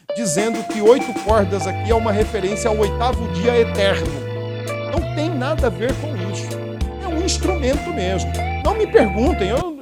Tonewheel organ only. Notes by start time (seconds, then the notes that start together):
1.29 B3 D4 F4 A4
4.97 A#3 F4 F#4 C5
5.27 A3 B3 D4 F4
8.65 E3 F3 A3 B3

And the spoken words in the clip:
dizendo que oito cordas aqui é uma referência ao oitavo dia eterno. Não tem nada a ver com isso. É um instrumento mesmo. Não me perguntem, eu,